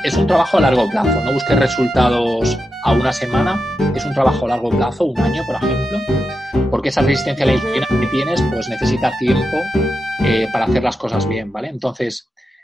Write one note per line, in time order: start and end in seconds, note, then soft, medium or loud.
0.00 0.11 G5 medium
0.12 0.31 D#2 loud
0.12 0.21 D#3 medium
0.12 0.21 G3 medium
0.12 0.21 D#4 loud
0.12 0.21 F4 medium
0.12 0.20 A#5 loud
0.29 0.42 A5 loud
0.44 0.58 G5 medium
0.58 0.77 A#1 medium
0.58 0.67 D#3 medium
0.58 0.67 G3 medium
0.58 0.67 D#4 medium
0.58 0.67 F4 loud
0.58 0.73 F5 medium
0.76 0.89 A5 loud
0.90 0.96 G5 medium
1.03 1.23 D#2 loud
1.03 1.12 D#3 medium
1.03 1.12 G3 medium
1.03 1.13 D#4 loud
1.03 1.13 F4 loud
1.03 1.92 F5 loud
1.49 1.68 A#1 loud
1.49 1.58 D#3 medium
1.49 1.58 G3 medium
1.49 1.58 D#4 medium
1.49 1.59 F4 medium
1.94 2.14 D2 loud
1.94 2.04 D3 medium
1.94 2.04 A3 medium
1.94 2.05 D4 loud
1.94 2.05 F#4 medium
1.94 2.10 F#5 medium
2.11 2.18 G5 medium
2.26 2.33 A5 medium
2.41 2.60 A1 medium
2.41 2.50 D3 medium
2.41 2.50 A3 medium
2.41 2.50 D4 medium
2.41 2.50 F#4 medium
2.41 2.55 F#5 medium
2.58 2.65 G5 medium
2.72 2.86 F#5 medium
2.86 3.06 D2 loud
2.86 2.96 D3 medium
2.86 2.96 A3 medium
2.86 2.96 D4 loud
2.86 2.96 F#4 medium
2.86 3.76 D5 medium
3.32 3.52 A1 medium
3.32 3.41 D3 medium
3.32 3.42 A3 medium
3.32 3.42 D4 medium
3.32 3.42 F#4 medium
3.55 3.78 F1 medium
3.79 3.98 G1 medium
3.79 3.88 D3 medium
3.79 3.88 G3 medium
3.79 3.88 A#3 medium
3.79 3.88 D4 medium
3.79 3.88 A4 medium
3.79 3.87 G5 medium
3.95 4.09 F5 medium
4.10 4.17 G5 medium
4.24 4.44 D2 medium
4.24 4.34 D3 medium
4.24 4.34 G3 medium
4.24 4.34 A#3 medium
4.24 4.34 D4 medium
4.24 4.34 A4 medium
4.24 4.37 A5 medium
4.48 4.58 A#5 medium
4.70 4.90 G1 medium
4.70 4.80 D3 medium
4.70 4.80 G3 medium
4.70 4.80 A#3 medium
4.70 4.80 D4 medium
4.70 4.80 A4 loud
5.15 5.36 D2 loud
5.15 5.26 D3 medium
5.15 5.26 G3 medium
5.15 5.26 A#3 medium
5.15 5.26 D4 medium
5.15 5.26 A4 loud
5.15 5.58 A5 loud
5.40 5.62 A#1 medium
5.61 5.82 C2 medium
5.61 5.71 C3 medium
5.61 5.71 D#3 loud
5.61 5.71 G3 loud
5.61 5.71 C4 loud
5.61 5.71 G4 loud
5.61 6.33 D#5 loud
6.08 6.27 G1 medium
6.08 6.17 C3 medium
6.08 6.17 D#3 medium
6.08 6.17 G3 medium
6.08 6.17 C4 medium
6.08 6.17 G4 medium
6.29 6.51 G5 medium
6.53 6.73 C2 loud
6.53 6.62 C3 medium
6.53 6.63 D#3 medium
6.53 6.63 G3 loud
6.53 6.63 C4 loud
6.53 6.63 G4 medium
6.99 7.18 G1 loud
6.99 7.08 C3 medium
6.99 7.08 D#3 medium
6.99 7.09 G3 loud
6.99 7.08 C4 medium
6.99 7.09 G4 medium
6.99 7.06 G5 medium
7.14 7.30 F5 medium
7.30 7.44 D#5 medium
7.45 7.64 D2 loud
7.45 7.54 D3 medium
7.45 7.54 A3 medium
7.45 7.54 C4 loud
7.45 7.55 F#4 loud
7.45 8.32 D5 loud
7.89 8.10 A1 medium
7.89 7.99 D3 medium
7.89 8.00 A3 medium
7.89 8.00 C4 medium
7.89 8.00 F#4 medium
8.35 8.56 D2 loud
8.35 8.45 D3 medium
8.35 8.45 A3 medium
8.35 8.45 C4 medium
8.35 8.46 F#4 medium
8.35 8.50 A5 medium
8.52 8.66 F#5 medium
8.66 8.80 G5 loud
8.82 9.01 A1 loud
8.82 8.91 D3 medium
8.82 8.91 A3 medium
8.82 8.91 C4 medium
8.82 8.92 F#4 loud
8.82 8.89 A5 loud
8.97 9.13 A#5 loud
9.12 9.19 A5 medium
9.27 9.47 G1 loud
9.27 9.37 D3 medium
9.27 9.37 G3 medium
9.27 9.37 A#3 medium
9.27 9.37 D4 medium
9.27 9.37 G4 medium
9.27 9.34 G5 loud
9.35 9.42 A5 medium
9.41 10.62 G5 loud
9.74 9.93 D2 medium
9.74 9.83 D3 medium
9.74 9.83 G3 medium
9.74 9.83 A#3 medium
9.74 9.83 D4 loud
9.74 9.84 G4 medium
10.19 10.39 G1 medium
10.19 10.28 D3 medium
10.19 10.29 G3 medium
10.19 10.29 A#3 medium
10.19 10.29 D4 medium
10.19 10.29 G4 loud
10.66 10.85 D2 medium
10.66 10.75 D3 medium
10.66 10.75 A3 medium
10.66 10.75 C4 medium
10.66 10.76 F#4 loud
11.12 11.31 G1 medium
11.12 11.31 G2 medium
11.12 11.31 D3 loud
11.12 11.31 G3 medium
11.12 11.31 A#3 medium
11.12 11.31 D4 medium
11.12 11.32 G4 medium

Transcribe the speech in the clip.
es un trabajo a largo plazo, no busques resultados a una semana, es un trabajo a largo plazo, un año, por ejemplo, porque esa resistencia a la insulina que tienes, pues necesita tiempo eh, para hacer las cosas bien, ¿vale? Entonces,